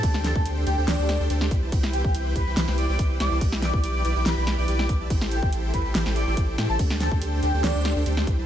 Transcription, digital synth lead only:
0.24 A5
0.35 A5
0.67 G5
0.88 D5
1.93 G5
2.05 G5
2.36 B5
2.78 D6
2.89 D6
3.20 D6
3.62 D6
4.05 D6
4.26 B5
4.58 D6
5.32 G5
5.43 G5
5.74 B5
6.16 D6
6.27 D6
6.69 A5
7.01 A5
7.12 A5
7.43 G5
7.64 D5

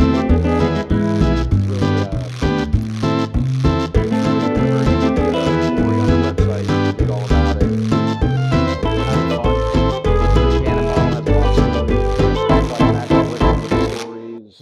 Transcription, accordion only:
0.00 A4
0.16 G4
0.30 G#4
0.46 G#4
0.61 G#4
0.76 E4
0.92 E4
3.96 E4
4.12 A4
4.42 A4
4.58 A4
4.88 A4
5.04 G4
5.18 G#4
5.34 B4
5.48 B4
8.84 E4
8.99 A4
9.30 A4
9.45 A4
9.75 A4
9.91 G4
10.05 G#4
10.37 G#4
10.53 E4
10.68 E4
11.30 D4
11.45 G4
11.76 A4
11.91 G4
12.22 G4
12.36 A4
12.49 C4 E4 A4
12.80 C4 E4 A4
13.11 C4 E4 A4
13.42 C4 E4 A4
13.73 E4

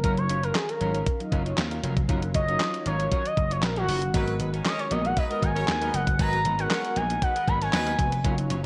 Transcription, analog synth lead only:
0.04 A#4
0.18 C#5
0.44 A#4
0.55 G#4
0.69 A#4
2.35 D#5
2.87 C#5
3.12 C#5
3.26 D#5
3.52 C#5
3.64 A#4
3.77 F#4
4.66 D#5
4.79 C#5
4.92 D#5
5.06 F#5
5.18 D#5
5.43 G#5
5.94 F#5
6.20 A#5
6.60 F#5
6.97 G#5
7.23 F#5
7.48 B5
7.62 G#5

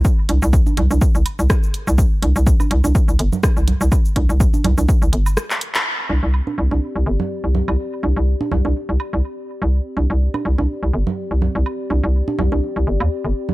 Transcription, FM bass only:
0.29 C2
0.42 C2
0.77 C2
0.91 C2
1.15 C2
1.39 C2
1.87 C2
2.23 C2
2.36 C2
2.71 C2
2.84 C2
3.08 C2
3.19 G1
3.57 C2
3.81 C2
4.16 C2
4.29 C2
4.64 C2
4.78 C2
5.02 C2
5.13 G1
6.10 C2
6.23 C2
6.58 C2
6.71 C2
6.96 C2
7.06 G1
7.44 C2
7.68 C2
8.03 C2
8.17 C2
8.52 C2
8.65 C2
8.89 C2
9.13 C2
9.62 C2
9.97 C2
10.10 C2
10.45 C2
10.58 C2
10.83 C2
10.94 G1
11.31 C2
11.55 C2
11.90 C2
12.04 C2
12.39 C2
12.52 C2
12.76 C2
12.87 G1
13.00 D#2
13.25 G1

